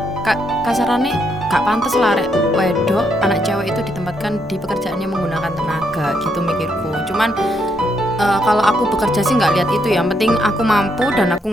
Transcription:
Already playing: G1 D5 G5
0.16 B5
0.27 B3 D4 A5
0.39 B5
0.49 F#5 A5
0.70 F#3 B3 D4 G5
0.80 A5
0.90 G5
1.01 F#5
1.10 G#1 G#5
1.20 F#5
1.30 G#5
1.41 A5
1.52 B3 D4 G#5 B5
1.73 D6
1.82 C#6
1.93 E3 B3 D4 G#4 B4
2.12 A4 C#5
2.33 G1 E3 A3 E4 D5
2.43 B4
2.54 A4 C#5
2.75 A1 F#3 A3 D4 B4
2.87 C#5
2.99 D5
3.11 E5
3.21 A1 G3 A3 C#4 D5 F#5
3.43 C#5 E5
3.68 D2 A4 E5
4.17 A3 D4 A4 D5
4.69 F#3 A3 D4 B4 B5
4.92 C#5 C#6
5.15 D2 D5 D6
5.36 C#5 C#6
5.59 A3 D4 B5
5.70 C#6
5.82 D5 D6
6.04 F#3 A3 D4 E6
6.15 D6
6.26 C#5 C#6
6.48 F#2 D5 D6
6.69 E5 E6
6.93 A3 D4 F#5 F#6
7.14 D5 D6
7.37 F#3 A3 D4 G4 G5
7.59 A4 A5
7.79 B1 B4 B5
7.98 A4 A5
8.19 B3 D4 G5
8.32 A5
8.42 B4 B5
8.63 F#3 B3 D4 C#6
8.74 B5
8.85 A4 A5
9.05 D2 B4 B5
9.26 C#5 C#6
9.48 B3 D4 D5 D6
9.68 B4 B5
9.90 F#3 B3 D4
10.28 G1 D5 D6
10.59 E6
10.69 B3 D4 F#5 F#6
11.02 A6
11.12 F#3 B3 D4 B5 B6

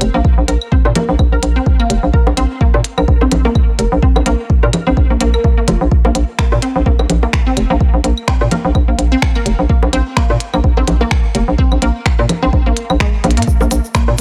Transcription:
0.01 F1, closed hi-hat, claves
0.14 A#1 A#3
0.25 kick
0.38 A#1
0.48 A#1 A#4, closed hi-hat
0.61 claves
0.72 C4, kick
0.85 A#2, low bongo
0.95 A#3, closed hi-hat, low conga
1.09 A#1
1.19 A#1, kick, claves
1.32 A#1 A#4
1.43 A#1, closed hi-hat
1.56 C4
1.66 kick
1.80 A#3, claves
1.90 F1, closed hi-hat
2.03 A#1
2.13 A#4, kick
2.27 A#1, low bongo
2.37 A#1 C4, closed hi-hat, claves
2.61 A#3, kick
2.74 A#2, low bongo
2.84 closed hi-hat
2.98 A#1 A#4, claves
3.08 A#1, kick
3.21 A#1 C4, low bongo
3.32 A#1, closed hi-hat, low conga
3.45 A#3, low bongo
3.55 kick, claves
3.79 F1 A#4, closed hi-hat
3.92 A#1
4.02 C4, kick
4.16 A#1, low bongo, claves
4.26 A#1 A#3, closed hi-hat
4.50 kick
4.63 A#2 A#4, low bongo
4.73 closed hi-hat, low conga, claves
4.87 A#1 C4
4.97 A#1, kick
5.10 A#1 A#3
5.21 A#1 A#3, closed hi-hat
5.34 A#4, claves
5.44 A#3, kick
5.57 A#3
5.68 F1 F4, closed hi-hat, low conga
5.81 A#1
5.91 kick
6.05 A#1 A#3, low bongo
6.15 A#1, closed hi-hat
6.39 A#3, finger snap, kick, claves
6.52 A#2, low bongo
6.62 C4, closed hi-hat
6.76 A#1
6.86 A#1 A#3, kick
6.99 A#1, low bongo, claves
7.09 A#1, closed hi-hat, low conga
7.23 A#3, low bongo
7.33 finger snap, kick
7.47 C4
7.57 F1, closed hi-hat, claves
7.70 A#1 A#3
7.80 kick
7.94 A#1
8.04 A#1 A#3, closed hi-hat
8.17 claves
8.28 C4, finger snap, kick
8.41 A#2, low bongo
8.51 A#3, closed hi-hat, low conga
8.65 A#1
8.75 A#1, kick, claves
8.88 A#1 A#3
8.98 A#1, closed hi-hat
9.12 C4
9.22 finger snap, kick
9.35 A#3, claves
9.46 F1, closed hi-hat
9.59 A#1
9.69 A#3, kick
9.83 A#1, low bongo
9.93 A#1 C4, closed hi-hat, claves
10.17 A#3, finger snap, kick
10.30 A#2, low bongo
10.40 closed hi-hat
10.54 A#1 A#3, claves
10.64 A#1, kick
10.77 A#1 C4, low bongo
10.87 A#1, closed hi-hat, low conga
11.01 A#3, low bongo
11.11 finger snap, kick, claves
11.35 F1 A#3, closed hi-hat
11.48 A#1
11.58 C4, kick
11.72 A#1, claves
11.82 A#1 A#3, closed hi-hat
12.06 finger snap, kick
12.19 A#2 A#3, low bongo
12.29 closed hi-hat, low conga, claves
12.43 A#1 C4
12.53 A#1, kick
12.66 A#1 A#3
12.77 closed hi-hat
12.90 A#1, claves
13.00 G#3, finger snap, kick
13.24 A#1 A#3, closed hi-hat, low conga
13.31 closed hi-hat
13.37 A#2 A#3, closed hi-hat
13.42 closed hi-hat
13.47 kick, shaker
13.61 A#1 A#3, low bongo, shaker
13.71 A#1, closed hi-hat, shaker
13.85 shaker
13.95 A#3, finger snap, kick, claves, shaker
14.08 A#2, low bongo

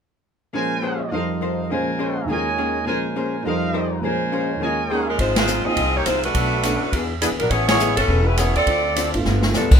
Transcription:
0.53 A#2 F3 G#3 A#3 C#4 G#4 A#4 C5 G#5
0.82 A#3 C#4 G#4 C5 C#5
0.99 D#5
1.11 F2 F3 G3 D#4 A#4 C5 D#5 F5
1.16 A#4
1.41 F3 D#4 A#4 C5
1.52 D#5
1.61 F5
1.70 A#2 F3 G#3 A#3 C#4 G#4 A#4 C5 G#5
1.99 A#3 C#4 G#4 C5 C#5 C#6
2.08 D#5 C6
2.15 F5
2.20 G#5 A#5
2.24 D#2 D#3
2.29 G#3 A#3 C#4 F4 G#4 A#4 C#5 D#5 G#5
2.35 C#5
2.58 D#3 A#3 C#4 G#4
2.85 A#2 F3 G#3 A#3 C#4 G#4 A#4 C5 G#5
2.89 C5
3.16 A#3 C#4 G#4 C5
3.42 F2 F3 G3 D#4 A#4 C5 D#5 F5
3.46 D#4 A#4 C5
3.73 F3 D#4 A#4 C5 G5
3.90 A#5
4.00 A#2 F3 G#3 A#3 C#4 A#4 C5 G#5
4.04 G#4 C5
4.32 A#3 C#4 G#4 C5 F5
4.42 D#5
4.51 C#5
4.55 D#2 D#3
4.61 D#3 G#3 A#3 C#4 F4 G#4 A#4 C#5 D#5 G#5
4.66 C#5
4.90 D#3 A#3 C#4 G#4 C6
4.98 A#5
5.05 C#4 D#4 G#5
5.09 G#3 A#4 D#5
5.19 G#1 G#2 F3 G#3 C4 D#4 F4 C5, kick, ride
5.36 G#3 D#4 F4 C5, snare, ride
5.47 G#2 F3 C4 D#4, hi-hat pedal
5.65 A#3 C4 D#4 F4 G#4 D#5, muted upright bass stroke
5.76 C2 G#2 F3 C4 D#4, kick, ride
5.95 A#3 D#4 G4 C#5
6.06 C2 G#2 F3 G#3 C4 D#4 F4 C5, cross-stick, hi-hat pedal, ride
6.23 A3 D4 F#4 B4, ride
6.34 B1 B2 F#3 A3, kick, ride
6.39 D4
6.63 B2 F#3 A3 C#4 D4 F#4, hi-hat pedal, ride
6.82 muted upright bass stroke
6.93 E2 E3 B3 D4 G#4, kick, ride
7.21 E3 B3 D4 G#4, cross-stick, hi-hat pedal, ride
7.31 D2
7.39 A#1 F#3 B3 D4 A#4, ride
7.50 A1 A3 B3 C#4 E4 G#4 B4 C#5, kick, ride
7.68 B3 E4 G#4 C#5, snare, ride
7.80 G#3 A3 B3 C#4 E4 G#4 B4, hi-hat pedal
7.97 G#1 E3 B3 C#4 A4, ride
8.08 E1 A3 C#4 G#4 B4, kick
8.26 G#3 C#4 E4 B4
8.37 A3 B3 C#4 E4 G#4 B4 C#5, cross-stick, hi-hat pedal, ride
8.55 D#2 C4 F4 A4 D5, ride
8.66 D2 D3 A3 C4 F4, kick, ride
8.96 D3 A3 C4 F4, hi-hat pedal, ride
9.14 G#1 A3 B3 D4 F4, ride
9.25 G1 G2 F3 B3 D4, snare
9.42 snare
9.53 C#2 G2 F3 B3 D4 A4, snare, hi-hat pedal
9.71 G3 D4 F4 B4, kick, crash

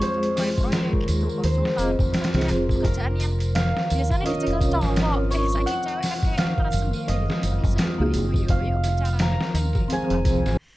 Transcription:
Already playing: F2 D#3 G#3 F4 G#4 D#5 F5
0.01 F3 C5, closed hi-hat, tambourine
0.23 closed hi-hat
0.37 F3, snare, open hi-hat, tambourine
0.58 kick, tambourine
0.72 D#3 A#4, snare, closed hi-hat, tambourine
0.93 kick
1.08 D#2 F3, closed hi-hat, tambourine
1.29 tambourine
1.43 D#2 G#3 C5, closed hi-hat, tambourine
1.65 snare
1.77 F1 F2 C4 F4 G#4 D#5, closed hi-hat, tambourine
1.98 F1 F3, kick, tambourine
2.13 F4, snare, closed hi-hat, tambourine
2.24 snare, closed hi-hat
2.34 C2 C4 F4 G#4 C5, snare, closed hi-hat
2.41 snare, closed hi-hat
2.48 F1, closed hi-hat, tambourine
2.69 G#3, kick, tambourine
2.84 F1 F3 A#4, kick, closed hi-hat, tambourine
3.20 F3, closed hi-hat, tambourine
3.40 closed hi-hat, tambourine
3.55 D#3 F5, snare, closed hi-hat, tambourine
3.77 snare
3.90 D#2 F3, closed hi-hat, tambourine
4.11 kick, tambourine
4.23 G#3 C#4 F4 A#4 D#5, closed hi-hat, tambourine
4.27 C#5
4.47 F1, closed hi-hat
4.60 C2 F2, kick, closed hi-hat, tambourine
4.81 G#1 F3, snare, tambourine
4.96 F4, snare, closed hi-hat, tambourine
5.30 C#5, closed hi-hat, tambourine
5.51 G#3, tambourine
5.66 F3 F#5, closed hi-hat, tambourine
5.88 closed hi-hat
6.02 F3, snare, open hi-hat, tambourine
6.23 kick, tambourine
6.37 D#3 F5, snare, closed hi-hat, tambourine
6.58 kick
6.72 F#1 F3, closed hi-hat, tambourine
6.93 tambourine
7.07 F#1 G#3 D#5, closed hi-hat, tambourine
7.30 snare
7.43 F#1 F2, closed hi-hat, tambourine
7.64 F#1 F3, kick, tambourine
7.78 F4, snare, closed hi-hat, tambourine
7.98 C#2 A#3 D#4 F#4 G#4
8.14 F#1, closed hi-hat, tambourine
8.34 G#3, kick, tambourine
8.48 F1 F3 F5, kick, closed hi-hat, tambourine
8.83 F3, closed hi-hat, tambourine
9.05 closed hi-hat, tambourine
9.19 D#3 A#5, snare, closed hi-hat, tambourine
9.41 snare
9.54 D#2 F3, closed hi-hat, tambourine
9.75 kick, tambourine
9.88 F3 G#3 C4 G#4, closed hi-hat, tambourine
9.93 C5 G#5
10.10 F1, closed hi-hat
10.25 C2 F2, kick, closed hi-hat, tambourine
10.46 G#1 F3, snare, tambourine

